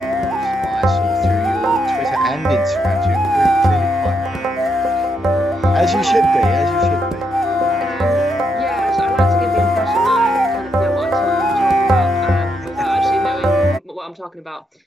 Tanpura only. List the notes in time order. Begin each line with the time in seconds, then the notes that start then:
Already playing: C2 G2 C3
0.18 C3
0.70 C2
1.20 G2
1.70 C3
2.20 C3
2.69 C2
3.18 G2
3.68 C3
4.17 C3
4.67 C2
5.17 G2
5.66 C3
6.16 C3
6.64 C2
7.13 G2
7.61 C3
8.10 C3
8.57 C2
9.06 G2
9.55 C3
10.04 C3
10.52 C2
11.01 G2
11.50 C3
11.97 C3
12.46 C2
12.93 G2
13.39 C3